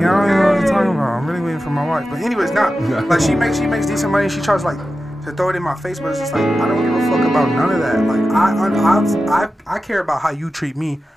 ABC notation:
X:1
M:4/4
L:1/16
Q:1/4=76
K:A
V:1 name="Grand piano"
[A,CG]12 [A,CB]4 | [D,EFc]16 | [A,CG]4 [A,CG]4 [A,CE]2 [G,CG]2 [G,CE]4 |]
V:2 name="Grand piano" clef=bass
[A,,E,]16 | [D,,A,,]16 | [A,,E,]16 |]
V:3 name="Nylon-string guitar"
z16 | z16 | [A,,E,G,CE] [G,CE] [E,G,CE]2 [A,,E,G,CE]3 [G,CE]2 [G,CE] [E,G,CE]2 [A,,E,G,CE]2 [E,G,CE] [G,CE] |]
V:4 name="Cello"
A,6 B,6 C2 E2 | D8 z6 C2 | B,8 A,2 G,4 F,2 |]